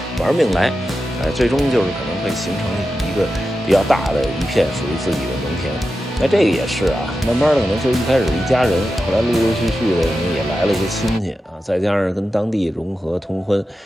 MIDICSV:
0, 0, Header, 1, 9, 480
1, 0, Start_track
1, 0, Tempo, 704225
1, 1082, Time_signature, 4, 2, 24, 8
1, 7632, End_track
2, 0, Start_track
2, 0, Title_t, "Soft synth lead"
2, 0, Program_c, 0, 80
2, 361, Note_on_c, 0, 75, 100
2, 603, Note_on_c, 0, 71, 94
2, 614, Note_off_c, 0, 75, 0
2, 1093, Note_on_c, 0, 76, 120
2, 1104, Note_off_c, 0, 71, 0
2, 1809, Note_off_c, 0, 76, 0
2, 1812, Note_on_c, 0, 75, 103
2, 2058, Note_on_c, 0, 76, 108
2, 2068, Note_off_c, 0, 75, 0
2, 2531, Note_off_c, 0, 76, 0
2, 2539, Note_on_c, 0, 76, 99
2, 3020, Note_on_c, 0, 75, 98
2, 3030, Note_off_c, 0, 76, 0
2, 4452, Note_off_c, 0, 75, 0
2, 4922, Note_on_c, 0, 76, 102
2, 5375, Note_off_c, 0, 76, 0
2, 5649, Note_on_c, 0, 78, 113
2, 5885, Note_on_c, 0, 76, 115
2, 5895, Note_off_c, 0, 78, 0
2, 6127, Note_on_c, 0, 74, 102
2, 6138, Note_off_c, 0, 76, 0
2, 6596, Note_on_c, 0, 72, 96
2, 6607, Note_off_c, 0, 74, 0
2, 7316, Note_off_c, 0, 72, 0
2, 7632, End_track
3, 0, Start_track
3, 0, Title_t, "String machine"
3, 0, Program_c, 1, 50
3, 0, Note_on_c, 1, 59, 79
3, 0, Note_on_c, 1, 63, 75
3, 0, Note_on_c, 1, 66, 71
3, 0, Note_on_c, 1, 75, 93
3, 1065, Note_off_c, 1, 59, 0
3, 1065, Note_off_c, 1, 75, 0
3, 1066, Note_off_c, 1, 63, 0
3, 1066, Note_off_c, 1, 66, 0
3, 1080, Note_on_c, 1, 57, 83
3, 1082, Note_on_c, 1, 71, 83
3, 1084, Note_on_c, 1, 64, 68
3, 1085, Note_on_c, 1, 60, 72
3, 2984, Note_off_c, 1, 57, 0
3, 2986, Note_off_c, 1, 60, 0
3, 2986, Note_off_c, 1, 64, 0
3, 3008, Note_on_c, 1, 63, 70
3, 3011, Note_on_c, 1, 57, 68
3, 3011, Note_on_c, 1, 66, 71
3, 4896, Note_off_c, 1, 71, 0
3, 4906, Note_off_c, 1, 63, 0
3, 4907, Note_off_c, 1, 57, 0
3, 4908, Note_off_c, 1, 66, 0
3, 4928, Note_on_c, 1, 67, 77
3, 4929, Note_on_c, 1, 83, 89
3, 4930, Note_on_c, 1, 76, 70
3, 6822, Note_off_c, 1, 67, 0
3, 6840, Note_on_c, 1, 72, 69
3, 6846, Note_on_c, 1, 69, 81
3, 7632, Note_off_c, 1, 69, 0
3, 7632, Note_off_c, 1, 72, 0
3, 7632, Note_off_c, 1, 76, 0
3, 7632, Note_off_c, 1, 83, 0
3, 7632, End_track
4, 0, Start_track
4, 0, Title_t, "Overdriven electric guitar"
4, 0, Program_c, 2, 29
4, 0, Note_on_c, 2, 47, 89
4, 0, Note_on_c, 2, 54, 95
4, 0, Note_on_c, 2, 59, 83
4, 0, Note_on_c, 2, 63, 106
4, 0, Note_on_c, 2, 66, 101
4, 1063, Note_off_c, 2, 47, 0
4, 1067, Note_off_c, 2, 54, 0
4, 1070, Note_off_c, 2, 63, 0
4, 1072, Note_off_c, 2, 66, 0
4, 1083, Note_on_c, 2, 45, 89
4, 1089, Note_off_c, 2, 59, 0
4, 1089, Note_on_c, 2, 52, 92
4, 1092, Note_on_c, 2, 57, 105
4, 1096, Note_on_c, 2, 60, 88
4, 1098, Note_on_c, 2, 64, 101
4, 2990, Note_off_c, 2, 45, 0
4, 2993, Note_off_c, 2, 52, 0
4, 2994, Note_off_c, 2, 57, 0
4, 2996, Note_off_c, 2, 60, 0
4, 2998, Note_off_c, 2, 64, 0
4, 3005, Note_on_c, 2, 47, 88
4, 3011, Note_on_c, 2, 51, 94
4, 3012, Note_on_c, 2, 57, 100
4, 3019, Note_on_c, 2, 59, 103
4, 3024, Note_on_c, 2, 66, 109
4, 4909, Note_off_c, 2, 47, 0
4, 4913, Note_off_c, 2, 51, 0
4, 4913, Note_off_c, 2, 57, 0
4, 4916, Note_off_c, 2, 59, 0
4, 4919, Note_off_c, 2, 66, 0
4, 4922, Note_on_c, 2, 40, 87
4, 4924, Note_on_c, 2, 47, 96
4, 4925, Note_on_c, 2, 52, 95
4, 4931, Note_on_c, 2, 55, 115
4, 4931, Note_on_c, 2, 59, 98
4, 4936, Note_on_c, 2, 64, 109
4, 5157, Note_off_c, 2, 52, 0
4, 5160, Note_on_c, 2, 52, 78
4, 5163, Note_off_c, 2, 55, 0
4, 5171, Note_off_c, 2, 59, 0
4, 5171, Note_on_c, 2, 55, 73
4, 5173, Note_on_c, 2, 59, 90
4, 5176, Note_off_c, 2, 64, 0
4, 5179, Note_on_c, 2, 64, 91
4, 5280, Note_off_c, 2, 64, 0
4, 5283, Note_on_c, 2, 64, 67
4, 5285, Note_off_c, 2, 55, 0
4, 5285, Note_off_c, 2, 59, 0
4, 5288, Note_on_c, 2, 59, 74
4, 5292, Note_off_c, 2, 52, 0
4, 5294, Note_on_c, 2, 55, 55
4, 5295, Note_on_c, 2, 52, 62
4, 5393, Note_off_c, 2, 40, 0
4, 5399, Note_off_c, 2, 47, 0
4, 5401, Note_on_c, 2, 40, 88
4, 5404, Note_off_c, 2, 55, 0
4, 5406, Note_off_c, 2, 52, 0
4, 5407, Note_on_c, 2, 47, 102
4, 5408, Note_on_c, 2, 52, 105
4, 5412, Note_off_c, 2, 59, 0
4, 5413, Note_off_c, 2, 64, 0
4, 5413, Note_on_c, 2, 55, 97
4, 5415, Note_on_c, 2, 59, 116
4, 5416, Note_on_c, 2, 64, 127
4, 5638, Note_off_c, 2, 52, 0
4, 5638, Note_off_c, 2, 55, 0
4, 5640, Note_on_c, 2, 52, 75
4, 5646, Note_on_c, 2, 55, 87
4, 5649, Note_off_c, 2, 59, 0
4, 5652, Note_on_c, 2, 59, 75
4, 5655, Note_off_c, 2, 64, 0
4, 5658, Note_on_c, 2, 64, 87
4, 5758, Note_off_c, 2, 64, 0
4, 5761, Note_on_c, 2, 64, 72
4, 5766, Note_off_c, 2, 55, 0
4, 5766, Note_off_c, 2, 59, 0
4, 5769, Note_on_c, 2, 59, 72
4, 5774, Note_off_c, 2, 52, 0
4, 5774, Note_on_c, 2, 55, 63
4, 5776, Note_on_c, 2, 52, 63
4, 5881, Note_off_c, 2, 40, 0
4, 5884, Note_off_c, 2, 47, 0
4, 6000, Note_off_c, 2, 64, 0
4, 6003, Note_off_c, 2, 55, 0
4, 6003, Note_on_c, 2, 64, 73
4, 6007, Note_off_c, 2, 59, 0
4, 6009, Note_on_c, 2, 59, 68
4, 6012, Note_on_c, 2, 55, 60
4, 6017, Note_off_c, 2, 52, 0
4, 6019, Note_on_c, 2, 52, 61
4, 6112, Note_off_c, 2, 52, 0
4, 6112, Note_off_c, 2, 55, 0
4, 6115, Note_on_c, 2, 52, 71
4, 6120, Note_on_c, 2, 55, 84
4, 6123, Note_off_c, 2, 59, 0
4, 6126, Note_on_c, 2, 59, 90
4, 6129, Note_off_c, 2, 64, 0
4, 6132, Note_on_c, 2, 64, 89
4, 6234, Note_off_c, 2, 64, 0
4, 6235, Note_off_c, 2, 55, 0
4, 6236, Note_on_c, 2, 64, 76
4, 6237, Note_off_c, 2, 59, 0
4, 6239, Note_on_c, 2, 59, 76
4, 6244, Note_on_c, 2, 55, 71
4, 6245, Note_off_c, 2, 52, 0
4, 6247, Note_on_c, 2, 52, 67
4, 6350, Note_off_c, 2, 52, 0
4, 6350, Note_off_c, 2, 55, 0
4, 6350, Note_on_c, 2, 40, 98
4, 6353, Note_on_c, 2, 52, 103
4, 6355, Note_on_c, 2, 47, 105
4, 6358, Note_on_c, 2, 55, 113
4, 6360, Note_off_c, 2, 59, 0
4, 6362, Note_on_c, 2, 59, 111
4, 6363, Note_off_c, 2, 64, 0
4, 6366, Note_on_c, 2, 64, 107
4, 6469, Note_off_c, 2, 64, 0
4, 6472, Note_on_c, 2, 64, 74
4, 6477, Note_off_c, 2, 55, 0
4, 6477, Note_off_c, 2, 59, 0
4, 6480, Note_on_c, 2, 59, 69
4, 6483, Note_off_c, 2, 52, 0
4, 6485, Note_on_c, 2, 55, 71
4, 6486, Note_on_c, 2, 52, 62
4, 6710, Note_off_c, 2, 64, 0
4, 6713, Note_on_c, 2, 64, 73
4, 6714, Note_off_c, 2, 40, 0
4, 6714, Note_off_c, 2, 55, 0
4, 6717, Note_off_c, 2, 47, 0
4, 6717, Note_off_c, 2, 59, 0
4, 6720, Note_on_c, 2, 59, 75
4, 6722, Note_on_c, 2, 55, 71
4, 6727, Note_off_c, 2, 52, 0
4, 6730, Note_on_c, 2, 52, 65
4, 6826, Note_off_c, 2, 55, 0
4, 6827, Note_on_c, 2, 45, 99
4, 6830, Note_off_c, 2, 52, 0
4, 6833, Note_on_c, 2, 52, 109
4, 6833, Note_on_c, 2, 57, 101
4, 6837, Note_off_c, 2, 59, 0
4, 6839, Note_on_c, 2, 60, 114
4, 6840, Note_off_c, 2, 64, 0
4, 6842, Note_on_c, 2, 64, 97
4, 7062, Note_off_c, 2, 52, 0
4, 7063, Note_off_c, 2, 57, 0
4, 7064, Note_on_c, 2, 52, 80
4, 7069, Note_off_c, 2, 60, 0
4, 7071, Note_on_c, 2, 57, 77
4, 7077, Note_on_c, 2, 60, 89
4, 7078, Note_off_c, 2, 64, 0
4, 7081, Note_on_c, 2, 64, 92
4, 7184, Note_off_c, 2, 64, 0
4, 7187, Note_off_c, 2, 60, 0
4, 7187, Note_on_c, 2, 64, 73
4, 7193, Note_off_c, 2, 57, 0
4, 7195, Note_on_c, 2, 60, 66
4, 7202, Note_on_c, 2, 57, 64
4, 7302, Note_off_c, 2, 45, 0
4, 7308, Note_off_c, 2, 57, 0
4, 7309, Note_off_c, 2, 52, 0
4, 7310, Note_on_c, 2, 45, 106
4, 7312, Note_off_c, 2, 60, 0
4, 7312, Note_on_c, 2, 52, 105
4, 7317, Note_on_c, 2, 57, 109
4, 7320, Note_off_c, 2, 64, 0
4, 7320, Note_on_c, 2, 60, 112
4, 7323, Note_on_c, 2, 64, 117
4, 7545, Note_off_c, 2, 52, 0
4, 7547, Note_off_c, 2, 57, 0
4, 7548, Note_on_c, 2, 52, 75
4, 7551, Note_off_c, 2, 60, 0
4, 7555, Note_on_c, 2, 57, 74
4, 7559, Note_on_c, 2, 60, 77
4, 7562, Note_off_c, 2, 64, 0
4, 7565, Note_on_c, 2, 64, 82
4, 7632, Note_off_c, 2, 45, 0
4, 7632, Note_off_c, 2, 52, 0
4, 7632, Note_off_c, 2, 57, 0
4, 7632, Note_off_c, 2, 60, 0
4, 7632, Note_off_c, 2, 64, 0
4, 7632, End_track
5, 0, Start_track
5, 0, Title_t, "Distorted electric guitar"
5, 0, Program_c, 3, 30
5, 0, Note_on_c, 3, 47, 72
5, 0, Note_on_c, 3, 54, 64
5, 0, Note_on_c, 3, 59, 74
5, 118, Note_off_c, 3, 47, 0
5, 352, Note_off_c, 3, 59, 0
5, 355, Note_on_c, 3, 59, 71
5, 370, Note_off_c, 3, 54, 0
5, 378, Note_on_c, 3, 54, 68
5, 592, Note_on_c, 3, 47, 74
5, 596, Note_off_c, 3, 54, 0
5, 604, Note_on_c, 3, 54, 69
5, 609, Note_off_c, 3, 59, 0
5, 612, Note_on_c, 3, 59, 77
5, 1063, Note_off_c, 3, 47, 0
5, 1069, Note_off_c, 3, 54, 0
5, 1073, Note_on_c, 3, 45, 83
5, 1085, Note_on_c, 3, 52, 83
5, 1089, Note_off_c, 3, 59, 0
5, 1092, Note_on_c, 3, 57, 94
5, 1315, Note_off_c, 3, 57, 0
5, 1318, Note_on_c, 3, 57, 73
5, 1331, Note_off_c, 3, 52, 0
5, 1339, Note_on_c, 3, 52, 53
5, 1545, Note_off_c, 3, 45, 0
5, 1553, Note_on_c, 3, 45, 75
5, 1557, Note_off_c, 3, 52, 0
5, 1565, Note_on_c, 3, 52, 72
5, 1572, Note_off_c, 3, 57, 0
5, 1574, Note_on_c, 3, 57, 83
5, 1791, Note_off_c, 3, 57, 0
5, 1793, Note_on_c, 3, 57, 71
5, 1808, Note_off_c, 3, 52, 0
5, 1816, Note_on_c, 3, 52, 66
5, 2038, Note_off_c, 3, 45, 0
5, 2271, Note_off_c, 3, 57, 0
5, 2279, Note_on_c, 3, 57, 77
5, 2293, Note_off_c, 3, 52, 0
5, 2301, Note_on_c, 3, 52, 61
5, 2516, Note_on_c, 3, 45, 80
5, 2521, Note_off_c, 3, 52, 0
5, 2529, Note_on_c, 3, 52, 79
5, 2532, Note_off_c, 3, 57, 0
5, 2540, Note_on_c, 3, 57, 88
5, 2986, Note_off_c, 3, 45, 0
5, 2992, Note_off_c, 3, 52, 0
5, 2998, Note_off_c, 3, 57, 0
5, 3003, Note_on_c, 3, 47, 94
5, 3014, Note_on_c, 3, 54, 90
5, 3022, Note_on_c, 3, 59, 90
5, 3233, Note_off_c, 3, 59, 0
5, 3242, Note_on_c, 3, 59, 61
5, 3254, Note_off_c, 3, 54, 0
5, 3262, Note_on_c, 3, 54, 61
5, 3474, Note_off_c, 3, 47, 0
5, 3482, Note_on_c, 3, 47, 68
5, 3484, Note_off_c, 3, 54, 0
5, 3492, Note_on_c, 3, 54, 67
5, 3493, Note_off_c, 3, 59, 0
5, 3502, Note_on_c, 3, 59, 71
5, 3713, Note_off_c, 3, 59, 0
5, 3721, Note_on_c, 3, 59, 74
5, 3736, Note_off_c, 3, 54, 0
5, 3745, Note_on_c, 3, 54, 60
5, 3963, Note_off_c, 3, 47, 0
5, 4200, Note_off_c, 3, 59, 0
5, 4208, Note_on_c, 3, 59, 78
5, 4220, Note_off_c, 3, 54, 0
5, 4229, Note_on_c, 3, 54, 57
5, 4442, Note_on_c, 3, 47, 73
5, 4446, Note_off_c, 3, 54, 0
5, 4454, Note_on_c, 3, 54, 73
5, 4455, Note_off_c, 3, 59, 0
5, 4464, Note_on_c, 3, 59, 77
5, 4908, Note_off_c, 3, 47, 0
5, 4914, Note_off_c, 3, 54, 0
5, 4919, Note_off_c, 3, 59, 0
5, 4923, Note_on_c, 3, 40, 80
5, 4931, Note_on_c, 3, 47, 89
5, 4940, Note_on_c, 3, 52, 93
5, 5047, Note_off_c, 3, 47, 0
5, 5048, Note_off_c, 3, 52, 0
5, 5282, Note_off_c, 3, 40, 0
5, 5283, Note_on_c, 3, 52, 75
5, 5302, Note_on_c, 3, 47, 63
5, 5402, Note_on_c, 3, 40, 85
5, 5407, Note_off_c, 3, 47, 0
5, 5416, Note_on_c, 3, 47, 89
5, 5420, Note_off_c, 3, 52, 0
5, 5423, Note_on_c, 3, 52, 102
5, 5633, Note_off_c, 3, 40, 0
5, 5642, Note_on_c, 3, 40, 81
5, 5645, Note_off_c, 3, 47, 0
5, 5653, Note_on_c, 3, 47, 97
5, 5660, Note_off_c, 3, 52, 0
5, 5663, Note_on_c, 3, 52, 88
5, 5871, Note_off_c, 3, 40, 0
5, 5879, Note_on_c, 3, 40, 86
5, 5884, Note_off_c, 3, 47, 0
5, 5892, Note_on_c, 3, 47, 82
5, 5896, Note_off_c, 3, 52, 0
5, 5899, Note_on_c, 3, 52, 95
5, 6111, Note_off_c, 3, 40, 0
5, 6120, Note_on_c, 3, 40, 78
5, 6125, Note_off_c, 3, 47, 0
5, 6133, Note_on_c, 3, 47, 88
5, 6139, Note_off_c, 3, 52, 0
5, 6141, Note_on_c, 3, 52, 96
5, 6237, Note_off_c, 3, 52, 0
5, 6239, Note_off_c, 3, 47, 0
5, 6347, Note_off_c, 3, 40, 0
5, 6356, Note_on_c, 3, 40, 93
5, 6368, Note_on_c, 3, 47, 93
5, 6377, Note_on_c, 3, 52, 112
5, 6584, Note_off_c, 3, 40, 0
5, 6592, Note_on_c, 3, 40, 68
5, 6597, Note_off_c, 3, 47, 0
5, 6605, Note_on_c, 3, 47, 80
5, 6613, Note_off_c, 3, 52, 0
5, 6616, Note_on_c, 3, 52, 76
5, 6712, Note_off_c, 3, 52, 0
5, 6715, Note_on_c, 3, 52, 71
5, 6727, Note_off_c, 3, 47, 0
5, 6736, Note_on_c, 3, 47, 56
5, 6821, Note_off_c, 3, 40, 0
5, 6830, Note_off_c, 3, 47, 0
5, 6833, Note_on_c, 3, 45, 77
5, 6840, Note_off_c, 3, 52, 0
5, 6842, Note_on_c, 3, 52, 93
5, 6853, Note_on_c, 3, 57, 102
5, 6951, Note_off_c, 3, 57, 0
5, 6961, Note_off_c, 3, 52, 0
5, 7193, Note_on_c, 3, 57, 69
5, 7195, Note_off_c, 3, 45, 0
5, 7216, Note_on_c, 3, 52, 60
5, 7311, Note_on_c, 3, 45, 87
5, 7323, Note_off_c, 3, 52, 0
5, 7325, Note_off_c, 3, 57, 0
5, 7326, Note_on_c, 3, 52, 96
5, 7333, Note_on_c, 3, 57, 99
5, 7543, Note_off_c, 3, 45, 0
5, 7551, Note_on_c, 3, 45, 82
5, 7560, Note_off_c, 3, 52, 0
5, 7563, Note_on_c, 3, 52, 93
5, 7566, Note_off_c, 3, 57, 0
5, 7574, Note_on_c, 3, 57, 97
5, 7632, Note_off_c, 3, 45, 0
5, 7632, Note_off_c, 3, 52, 0
5, 7632, Note_off_c, 3, 57, 0
5, 7632, End_track
6, 0, Start_track
6, 0, Title_t, "Distorted electric guitar"
6, 0, Program_c, 4, 30
6, 0, Note_on_c, 4, 47, 75
6, 1071, Note_off_c, 4, 47, 0
6, 1817, Note_on_c, 4, 45, 76
6, 2992, Note_off_c, 4, 45, 0
6, 3744, Note_on_c, 4, 47, 70
6, 4919, Note_off_c, 4, 47, 0
6, 7632, End_track
7, 0, Start_track
7, 0, Title_t, "Picked electric bass"
7, 0, Program_c, 5, 34
7, 0, Note_on_c, 5, 35, 104
7, 93, Note_off_c, 5, 35, 0
7, 122, Note_on_c, 5, 47, 89
7, 343, Note_off_c, 5, 47, 0
7, 361, Note_on_c, 5, 42, 86
7, 583, Note_off_c, 5, 42, 0
7, 608, Note_on_c, 5, 35, 97
7, 1058, Note_off_c, 5, 35, 0
7, 1084, Note_on_c, 5, 33, 89
7, 1536, Note_off_c, 5, 33, 0
7, 1567, Note_on_c, 5, 33, 96
7, 1787, Note_off_c, 5, 33, 0
7, 1812, Note_on_c, 5, 28, 92
7, 2030, Note_off_c, 5, 28, 0
7, 2045, Note_on_c, 5, 33, 96
7, 2266, Note_off_c, 5, 33, 0
7, 2284, Note_on_c, 5, 33, 84
7, 2506, Note_off_c, 5, 33, 0
7, 2531, Note_on_c, 5, 36, 102
7, 2980, Note_off_c, 5, 36, 0
7, 3008, Note_on_c, 5, 35, 94
7, 3228, Note_off_c, 5, 35, 0
7, 3245, Note_on_c, 5, 35, 88
7, 3466, Note_off_c, 5, 35, 0
7, 3490, Note_on_c, 5, 35, 98
7, 3940, Note_off_c, 5, 35, 0
7, 3964, Note_on_c, 5, 47, 91
7, 4185, Note_off_c, 5, 47, 0
7, 4209, Note_on_c, 5, 42, 83
7, 4428, Note_off_c, 5, 42, 0
7, 4444, Note_on_c, 5, 35, 100
7, 4924, Note_on_c, 5, 28, 90
7, 4934, Note_off_c, 5, 35, 0
7, 5094, Note_off_c, 5, 28, 0
7, 5168, Note_on_c, 5, 28, 93
7, 5337, Note_off_c, 5, 28, 0
7, 5402, Note_on_c, 5, 28, 90
7, 5573, Note_off_c, 5, 28, 0
7, 5647, Note_on_c, 5, 35, 81
7, 5816, Note_off_c, 5, 35, 0
7, 5883, Note_on_c, 5, 28, 102
7, 6053, Note_off_c, 5, 28, 0
7, 6124, Note_on_c, 5, 28, 96
7, 6294, Note_off_c, 5, 28, 0
7, 6365, Note_on_c, 5, 28, 95
7, 6704, Note_off_c, 5, 28, 0
7, 6838, Note_on_c, 5, 33, 83
7, 7009, Note_off_c, 5, 33, 0
7, 7083, Note_on_c, 5, 33, 99
7, 7251, Note_off_c, 5, 33, 0
7, 7317, Note_on_c, 5, 33, 95
7, 7632, Note_off_c, 5, 33, 0
7, 7632, End_track
8, 0, Start_track
8, 0, Title_t, "Muted distorted electric guitar strokes"
8, 5050, Note_on_c, 9, 29, 48
8, 5118, Note_off_c, 9, 29, 0
8, 6240, Note_on_c, 9, 29, 53
8, 6308, Note_off_c, 9, 29, 0
8, 6959, Note_on_c, 9, 29, 52
8, 7027, Note_off_c, 9, 29, 0
8, 7632, End_track
9, 0, Start_track
9, 0, Title_t, "Drums"
9, 119, Note_on_c, 9, 46, 49
9, 120, Note_on_c, 9, 36, 93
9, 187, Note_off_c, 9, 46, 0
9, 188, Note_off_c, 9, 36, 0
9, 361, Note_on_c, 9, 36, 73
9, 429, Note_off_c, 9, 36, 0
9, 601, Note_on_c, 9, 46, 55
9, 609, Note_on_c, 9, 38, 117
9, 670, Note_off_c, 9, 46, 0
9, 677, Note_off_c, 9, 38, 0
9, 842, Note_on_c, 9, 36, 86
9, 910, Note_off_c, 9, 36, 0
9, 962, Note_on_c, 9, 36, 81
9, 1030, Note_off_c, 9, 36, 0
9, 1082, Note_on_c, 9, 36, 103
9, 1084, Note_on_c, 9, 49, 83
9, 1151, Note_off_c, 9, 36, 0
9, 1152, Note_off_c, 9, 49, 0
9, 1561, Note_on_c, 9, 46, 63
9, 1569, Note_on_c, 9, 38, 120
9, 1630, Note_off_c, 9, 46, 0
9, 1637, Note_off_c, 9, 38, 0
9, 2041, Note_on_c, 9, 46, 60
9, 2045, Note_on_c, 9, 36, 109
9, 2109, Note_off_c, 9, 46, 0
9, 2113, Note_off_c, 9, 36, 0
9, 2285, Note_on_c, 9, 36, 75
9, 2353, Note_off_c, 9, 36, 0
9, 2526, Note_on_c, 9, 46, 61
9, 2534, Note_on_c, 9, 38, 121
9, 2595, Note_off_c, 9, 46, 0
9, 2602, Note_off_c, 9, 38, 0
9, 2768, Note_on_c, 9, 36, 89
9, 2836, Note_off_c, 9, 36, 0
9, 2888, Note_on_c, 9, 36, 80
9, 2957, Note_off_c, 9, 36, 0
9, 3009, Note_on_c, 9, 36, 92
9, 3011, Note_on_c, 9, 46, 55
9, 3077, Note_off_c, 9, 36, 0
9, 3079, Note_off_c, 9, 46, 0
9, 3489, Note_on_c, 9, 46, 65
9, 3497, Note_on_c, 9, 38, 107
9, 3558, Note_off_c, 9, 46, 0
9, 3565, Note_off_c, 9, 38, 0
9, 3964, Note_on_c, 9, 46, 58
9, 3966, Note_on_c, 9, 36, 109
9, 4032, Note_off_c, 9, 46, 0
9, 4034, Note_off_c, 9, 36, 0
9, 4205, Note_on_c, 9, 36, 74
9, 4274, Note_off_c, 9, 36, 0
9, 4446, Note_on_c, 9, 46, 51
9, 4453, Note_on_c, 9, 38, 105
9, 4514, Note_off_c, 9, 46, 0
9, 4522, Note_off_c, 9, 38, 0
9, 4574, Note_on_c, 9, 38, 31
9, 4643, Note_off_c, 9, 38, 0
9, 4684, Note_on_c, 9, 36, 84
9, 4752, Note_off_c, 9, 36, 0
9, 4924, Note_on_c, 9, 36, 110
9, 4925, Note_on_c, 9, 49, 105
9, 4992, Note_off_c, 9, 36, 0
9, 4993, Note_off_c, 9, 49, 0
9, 5293, Note_on_c, 9, 38, 36
9, 5361, Note_off_c, 9, 38, 0
9, 5405, Note_on_c, 9, 46, 68
9, 5412, Note_on_c, 9, 38, 111
9, 5473, Note_off_c, 9, 46, 0
9, 5480, Note_off_c, 9, 38, 0
9, 5643, Note_on_c, 9, 36, 85
9, 5711, Note_off_c, 9, 36, 0
9, 5886, Note_on_c, 9, 46, 61
9, 5954, Note_off_c, 9, 46, 0
9, 6122, Note_on_c, 9, 36, 95
9, 6190, Note_off_c, 9, 36, 0
9, 6360, Note_on_c, 9, 46, 66
9, 6368, Note_on_c, 9, 38, 117
9, 6429, Note_off_c, 9, 46, 0
9, 6436, Note_off_c, 9, 38, 0
9, 6599, Note_on_c, 9, 36, 85
9, 6667, Note_off_c, 9, 36, 0
9, 6838, Note_on_c, 9, 36, 97
9, 6838, Note_on_c, 9, 46, 57
9, 6906, Note_off_c, 9, 36, 0
9, 6906, Note_off_c, 9, 46, 0
9, 7316, Note_on_c, 9, 46, 70
9, 7324, Note_on_c, 9, 38, 122
9, 7384, Note_off_c, 9, 46, 0
9, 7392, Note_off_c, 9, 38, 0
9, 7554, Note_on_c, 9, 36, 93
9, 7622, Note_off_c, 9, 36, 0
9, 7632, End_track
0, 0, End_of_file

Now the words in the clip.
玩命来，哎，最终就是可能会形成一个比较大的一片属于自己的农田。那这个也是啊，慢慢的可能就是一开始一家人，后来陆陆续续的也来了一些亲戚啊，再加上跟当地融合通婚，